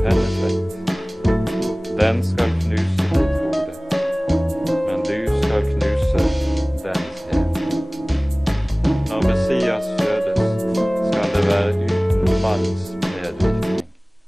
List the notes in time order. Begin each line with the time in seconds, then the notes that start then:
Already playing: F#2 F#3 A3 E4 A4
0.07 F#3, kick, open hi-hat, shaker
0.12 E4
0.16 A4
0.33 shaker
0.49 closed hi-hat
0.70 shaker
0.87 snare, closed hi-hat, shaker
1.09 closed hi-hat, shaker
1.24 A2 F#3 E4 A4, kick, closed hi-hat
1.47 snare, shaker
1.60 F#3, closed hi-hat, shaker
1.64 E4
1.68 A4
1.84 closed hi-hat, shaker
2.00 F#2, snare, closed hi-hat
2.23 shaker
2.38 E2, snare, closed hi-hat, shaker
2.60 closed hi-hat, shaker
2.77 F#2, snare, closed hi-hat
2.98 snare, closed hi-hat, shaker
3.11 E3, kick, closed hi-hat, shaker
3.15 C#2 C#4 C#5
3.20 D#4
3.35 shaker
3.53 D#5, closed hi-hat
3.73 shaker
3.90 C#5, snare, closed hi-hat, shaker
4.12 shaker
4.27 E2 E3 C#4, closed hi-hat
4.32 D#4
4.49 shaker
4.64 E3, closed hi-hat, shaker
4.68 C#4 C5
4.72 D#4
4.88 shaker
5.05 closed hi-hat
5.27 C#2 G#4, shaker
5.42 snare, closed hi-hat, shaker
5.64 shaker
5.81 C5, snare, closed hi-hat
6.02 kick, shaker
6.15 E3, kick, open hi-hat, shaker
6.19 C#4
6.24 D#4
6.41 shaker
6.57 closed hi-hat
6.78 shaker
6.94 snare, closed hi-hat, shaker
7.17 closed hi-hat, shaker
7.31 E2 E3 C#4, kick, closed hi-hat
7.36 D#4
7.54 snare, shaker
7.68 E3 C#4, closed hi-hat, shaker
7.76 D#4
7.92 closed hi-hat, shaker
8.09 C#2, snare, closed hi-hat
8.31 shaker
8.46 G#1, snare, closed hi-hat, shaker
8.68 G#1, closed hi-hat, shaker
8.84 C#2 E3 C#4 D#4, snare, closed hi-hat
9.06 closed hi-hat, shaker
9.20 F#2 F#3, kick, closed hi-hat, shaker
9.24 E4 C#5
9.29 A4
9.45 shaker
9.60 D#5, closed hi-hat
9.82 shaker
9.98 C#5, snare, closed hi-hat, shaker
10.21 shaker
10.36 A2 F#3 E4, closed hi-hat
10.40 A4
10.59 shaker
10.72 F#3, closed hi-hat, shaker
10.76 E4 C5
10.80 A3
10.96 shaker
11.12 snare, closed hi-hat
11.23 snare, closed hi-hat
11.34 F#2 G#4, snare, closed hi-hat, shaker
11.42 snare, closed hi-hat
11.50 snare, closed hi-hat, shaker
11.72 shaker
11.88 A4, snare, closed hi-hat
12.10 kick, shaker
12.23 F#3, kick
12.27 E4, open hi-hat, shaker
12.31 A4
12.48 shaker
12.65 closed hi-hat
12.85 shaker
13.02 snare, closed hi-hat, shaker
13.24 closed hi-hat, shaker
13.40 A2 F#3 E4, kick, closed hi-hat
13.44 A4
13.62 snare, shaker
13.76 F#3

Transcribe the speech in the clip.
hennes ett den skal knuse ditt hode, men du skal knuse dens hel. Når Messias fødes, skal det være uten manns medvirkning.